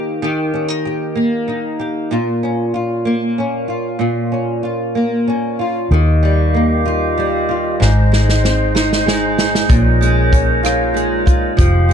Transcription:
0.00 0.21 D#3 medium
0.00 1.15 A#3 soft
0.00 0.52 D#4 soft
0.00 0.21 G4 soft
0.22 2.11 D#3 medium
0.22 0.84 G4 soft
0.54 0.68 C#4 soft
0.68 1.46 D#4 soft
0.85 1.78 G4 soft
1.15 3.05 A#3 soft
1.48 2.17 D#4 soft
1.79 2.11 G4 soft
2.11 3.98 A#2 medium
2.11 2.74 F4 medium
2.43 3.37 C#4 soft
2.74 3.68 F4 soft
3.05 4.95 A#3 soft
3.38 4.31 C#4 soft
3.68 3.99 F4 soft
3.99 5.90 A#2 medium
3.99 4.63 F4 soft
4.32 5.26 C#4 soft
4.63 5.59 F4 soft
4.95 5.97 A#3 soft
5.28 5.97 C#4 soft
5.59 5.97 F4 soft
5.91 7.77 D#2 medium
5.91 7.82 D#3 medium
5.91 7.80 G4 medium
5.91 9.67 D#5 medium
5.91 7.80 F5 medium
6.23 7.16 G3 soft
6.54 7.88 A#3 soft
6.85 7.48 F4 medium
7.17 7.87 G3 medium
7.49 7.87 F4 soft
7.79 9.66 G#1 medium
7.79 9.69 G#2 medium
7.79 11.93 D#4 medium
7.79 9.67 C5 medium
7.79 snare medium
8.12 9.06 G#3 soft
8.12 snare medium
8.29 snare medium
8.44 9.76 C4 medium
8.44 snare medium
8.75 9.37 D#4 medium
8.75 snare medium
8.93 snare medium
9.06 10.00 G#3 soft
9.06 snare medium
9.38 9.76 D#4 soft
9.38 snare medium
9.55 snare medium
9.68 11.55 A#1 medium
9.68 11.58 A#2 medium
9.68 11.56 A#4 medium
9.68 11.56 C#5 medium
9.68 kick loud
9.68 closed hi-hat medium
10.01 10.94 G#3 medium
10.01 closed hi-hat soft
10.32 11.65 C#4 medium
10.32 kick medium
10.32 closed hi-hat soft
10.63 11.25 F4 medium
10.63 cross-stick medium
10.63 closed hi-hat medium
10.94 11.88 G#3 medium
10.94 closed hi-hat soft
11.26 11.64 F4 medium
11.26 kick medium
11.26 closed hi-hat soft
11.57 11.93 F1 medium
11.57 11.93 F3 medium
11.57 11.93 G4 medium
11.57 11.93 F5 medium
11.57 kick medium
11.57 closed hi-hat medium
11.89 11.93 G#3 medium

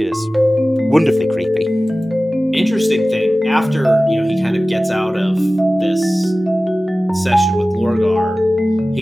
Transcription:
0.00 0.11 E4 medium
0.12 1.86 A2 medium
0.34 0.70 C5 loud
0.57 0.92 C4 medium
0.79 1.14 A3 medium
1.01 1.36 A4 medium
1.23 1.58 C5 medium
1.44 1.80 A4 medium
1.67 2.02 A3 medium
1.90 2.24 E3 medium
2.11 2.46 C5 medium
2.33 2.67 C4 medium
2.55 2.89 A3 medium
2.76 3.11 A4 medium
2.99 3.33 C5 medium
3.20 3.55 A4 medium
3.42 3.63 A3 medium
3.64 5.33 D3 medium
3.85 4.20 E5 medium
4.07 4.41 E4 medium
4.30 4.64 F#3 medium
4.51 4.85 F#4 medium
4.73 5.07 E5 medium
4.94 5.28 F#4 medium
5.15 5.50 F#3 medium
5.37 5.72 D4 medium
5.58 5.93 E5 medium
5.81 6.15 E4 medium
6.02 6.36 F#3 medium
6.24 6.58 F#4 medium
6.46 6.80 E5 medium
6.67 7.01 F#4 medium
6.88 7.09 F#3 medium
7.09 8.75 F#2 medium
7.32 7.65 G#5 loud
7.53 7.86 G#4 medium
7.75 8.08 A3 medium
7.96 8.29 A4 medium
8.16 8.49 G#5 medium
8.37 8.70 A4 medium
8.58 8.92 A3 medium
8.79 8.99 C#3 medium

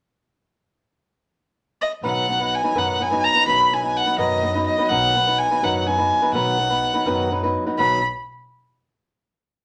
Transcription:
1.81 1.92 D#5 medium
2.01 2.49 B1 medium
2.01 2.28 B2 medium
2.01 2.28 D#3 soft
2.01 2.27 F#3 medium
2.01 2.28 B3 medium
2.01 2.28 D#4 medium
2.01 2.28 B4 medium
2.01 2.56 F#5 medium
2.28 2.40 F#3 soft
2.28 2.39 B3 soft
2.28 2.39 D#4 medium
2.28 2.39 B4 soft
2.40 2.63 F#3 soft
2.40 2.63 B3 soft
2.40 2.63 D#4 soft
2.40 2.62 B4 soft
2.55 2.80 G#5 medium
2.63 2.74 F#3 soft
2.63 2.74 B3 soft
2.63 2.74 D#4 soft
2.63 2.75 B4 soft
2.74 3.22 F#2 medium
2.74 3.00 B2 medium
2.74 3.01 D#3 medium
2.74 2.98 F#3 medium
2.74 2.99 B3 medium
2.74 2.99 D#4 medium
2.74 3.00 B4 medium
2.74 3.03 F#5 medium
2.99 3.12 F#3 soft
2.99 3.11 B3 soft
2.99 3.11 D#4 soft
2.99 3.10 B4 soft
2.99 3.26 G#5 medium
3.11 3.36 F#3 soft
3.11 3.35 B3 soft
3.11 3.34 D#4 soft
3.11 3.34 B4 soft
3.24 3.47 A#5 loud
3.35 3.46 F#3 soft
3.35 3.46 B3 soft
3.35 3.46 D#4 soft
3.35 3.47 B4 soft
3.46 3.93 B1 medium
3.46 3.72 B2 medium
3.46 3.72 D#3 soft
3.46 3.71 F#3 medium
3.46 3.71 B3 medium
3.46 3.72 D#4 medium
3.46 3.72 B4 medium
3.46 3.75 B5 medium
3.72 3.83 F#3 soft
3.72 3.82 B3 soft
3.72 3.82 D#4 soft
3.72 3.81 B4 soft
3.72 3.98 G#5 medium
3.82 4.06 F#3 soft
3.82 4.06 B3 soft
3.82 4.05 D#4 soft
3.82 4.05 B4 soft
3.97 4.17 F#5 medium
4.06 4.17 F#3 soft
4.06 4.18 B3 soft
4.06 4.17 D#4 soft
4.06 4.18 B4 soft
4.17 4.64 F#2 medium
4.17 4.43 B2 medium
4.17 4.44 D#3 medium
4.17 4.42 F#3 medium
4.17 4.42 B3 medium
4.17 4.42 D#4 medium
4.17 4.43 B4 medium
4.17 4.63 D#5 medium
4.43 4.55 F#3 medium
4.43 4.54 B3 soft
4.43 4.54 D#4 soft
4.43 4.53 B4 soft
4.55 4.79 F#3 soft
4.55 4.78 B3 soft
4.55 4.78 D#4 medium
4.55 4.77 B4 soft
4.66 4.90 D#5 medium
4.78 4.90 F#3 soft
4.78 4.89 B3 medium
4.78 4.90 D#4 soft
4.78 4.90 B4 medium
4.89 5.36 B1 medium
4.89 5.15 B2 medium
4.89 5.15 D#3 medium
4.89 5.14 F#3 medium
4.89 5.14 B3 medium
4.89 5.15 D#4 medium
4.89 5.16 B4 medium
4.89 5.39 F#5 medium
5.15 5.27 F#3 soft
5.15 5.27 B3 soft
5.15 5.27 D#4 soft
5.15 5.26 B4 medium
5.27 5.51 F#3 soft
5.27 5.50 B3 soft
5.27 5.50 D#4 soft
5.27 5.50 B4 soft
5.38 5.65 G#5 medium
5.51 5.61 F#3 soft
5.51 5.61 B3 soft
5.51 5.62 D#4 soft
5.51 5.62 B4 soft
5.61 6.07 F#2 medium
5.61 5.87 B2 medium
5.61 5.87 D#3 medium
5.61 5.86 F#3 medium
5.61 5.86 B3 medium
5.61 5.87 D#4 medium
5.61 5.87 B4 medium
5.61 5.88 F#5 medium
5.86 5.98 F#3 soft
5.86 5.98 B3 soft
5.86 5.97 D#4 soft
5.86 5.97 B4 soft
5.86 6.33 G#5 medium
5.98 6.22 F#3 soft
5.98 6.22 B3 soft
5.98 6.21 D#4 soft
5.98 6.21 B4 soft
6.22 6.33 F#3 soft
6.22 6.34 B3 soft
6.22 6.34 D#4 soft
6.22 6.33 B4 soft
6.32 6.79 B1 medium
6.32 6.59 B2 medium
6.32 6.59 D#3 medium
6.32 6.58 F#3 medium
6.32 6.58 B3 medium
6.32 6.58 D#4 medium
6.32 6.59 B4 medium
6.32 7.27 F#5 medium
6.59 6.70 F#3 soft
6.59 6.69 B3 soft
6.59 6.69 D#4 medium
6.59 6.69 B4 soft
6.70 6.94 F#3 soft
6.70 6.94 B3 soft
6.70 6.93 D#4 soft
6.70 6.92 B4 soft
6.94 7.05 F#3 soft
6.94 7.05 B3 soft
6.94 7.06 D#4 soft
6.94 7.05 B4 soft
7.05 7.52 F#2 medium
7.05 7.31 B2 medium
7.05 7.31 D#3 medium
7.05 7.29 F#3 medium
7.05 7.30 B3 medium
7.05 7.30 D#4 medium
7.05 7.31 B4 medium
7.31 7.43 F#3 soft
7.31 7.43 B3 soft
7.31 7.42 D#4 medium
7.31 7.42 B4 medium
7.43 7.67 F#3 soft
7.43 7.66 B3 soft
7.43 7.65 D#4 soft
7.43 7.65 B4 medium
7.66 7.77 F#3 soft
7.66 7.78 B3 soft
7.66 7.79 D#4 soft
7.66 7.78 B4 soft
7.78 8.02 B1 medium
7.78 7.99 B2 medium
7.78 7.99 D#3 medium
7.78 7.99 F#3 medium
7.78 7.99 B3 medium
7.78 8.00 D#4 medium
7.78 8.00 B4 medium
7.78 8.02 B5 medium

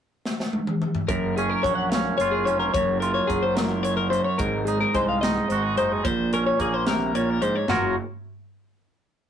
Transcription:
0.25 snare medium
0.40 snare medium
0.53 high tom medium
0.67 mid tom medium
0.82 mid tom medium
0.95 floor tom medium
1.09 1.54 F#1 medium
1.09 2.75 F#2 medium
1.09 1.37 A#4 medium
1.09 kick medium
1.09 closed hi-hat medium
1.37 1.94 C#4 medium
1.37 1.50 G#4 medium
1.37 closed hi-hat medium
1.50 1.64 A#4 medium
1.63 2.09 A#1 medium
1.63 3.28 F#3 medium
1.63 1.75 C#5 medium
1.63 kick medium
1.63 closed hi-hat medium
1.75 1.90 F#5 medium
1.90 2.17 F5 medium
1.90 snare medium
1.90 closed hi-hat medium
1.94 2.47 C#4 medium
2.18 2.46 F#1 medium
2.18 2.72 F4 soft
2.18 2.33 C#5 medium
2.18 closed hi-hat medium
2.31 2.46 G#4 medium
2.45 2.69 F1 medium
2.45 2.72 C#4 soft
2.45 2.59 C#5 medium
2.45 closed hi-hat medium
2.60 2.73 A#4 medium
2.74 3.19 F#1 medium
2.74 4.09 F#2 medium
2.74 3.00 C#5 medium
2.74 kick loud
2.74 closed hi-hat medium
3.00 4.37 F4 medium
3.00 3.14 A#4 medium
3.00 closed hi-hat medium
3.14 3.29 C#5 medium
3.27 4.19 F#1 medium
3.27 4.94 F#3 medium
3.27 3.43 G#4 medium
3.27 kick medium
3.27 closed hi-hat soft
3.43 3.56 C5 medium
3.56 3.83 A#4 medium
3.56 snare medium
3.56 closed hi-hat medium
3.83 3.96 C#5 medium
3.83 closed hi-hat medium
3.97 4.10 A#4 medium
4.10 4.39 F#2 medium
4.10 4.24 C5 medium
4.10 closed hi-hat medium
4.24 4.39 C#5 medium
4.38 4.84 G#1 medium
4.38 6.01 G#2 medium
4.38 4.65 A#4 medium
4.38 kick medium
4.38 closed hi-hat medium
4.65 5.23 D#4 medium
4.65 4.80 G#4 medium
4.65 closed hi-hat medium
4.81 4.95 A#4 medium
4.94 5.39 C2 medium
4.94 6.07 G#3 medium
4.94 5.08 C5 medium
4.94 kick medium
4.94 closed hi-hat soft
5.09 5.21 F5 medium
5.21 5.77 D#4 medium
5.21 5.49 D#5 medium
5.21 snare medium
5.21 closed hi-hat medium
5.49 5.78 G#1 medium
5.49 6.03 F#4 soft
5.49 5.63 C5 medium
5.49 closed hi-hat medium
5.63 5.77 G#4 medium
5.78 6.00 F#1 medium
5.78 6.02 D#4 soft
5.78 5.93 C5 medium
5.78 closed hi-hat soft
5.93 6.05 G#4 medium
6.04 6.50 A#1 medium
6.04 6.86 A#2 medium
6.04 6.32 C5 medium
6.04 kick medium
6.04 closed hi-hat medium
6.33 7.67 C#4 medium
6.33 6.46 A#4 medium
6.33 closed hi-hat medium
6.47 6.60 C#5 medium
6.59 7.49 A#1 medium
6.59 7.66 A#3 medium
6.59 6.74 G#4 medium
6.59 kick medium
6.59 closed hi-hat medium
6.74 6.87 C5 medium
6.87 7.15 C3 medium
6.87 7.15 A#4 medium
6.87 snare medium
6.87 closed hi-hat medium
7.15 7.41 A#2 medium
7.15 7.30 C#5 medium
7.15 closed hi-hat medium
7.30 7.42 A#4 medium
7.42 7.68 G#2 medium
7.42 7.56 C5 medium
7.42 closed hi-hat medium
7.56 7.70 C#5 medium
7.68 7.96 F#1 medium
7.68 7.94 F#2 medium
7.68 7.94 F#3 medium
7.68 7.94 F4 soft
7.68 7.95 F#4 medium
7.68 7.95 A#4 medium
7.68 7.95 C#5 soft
7.68 snare medium
7.68 floor tom medium

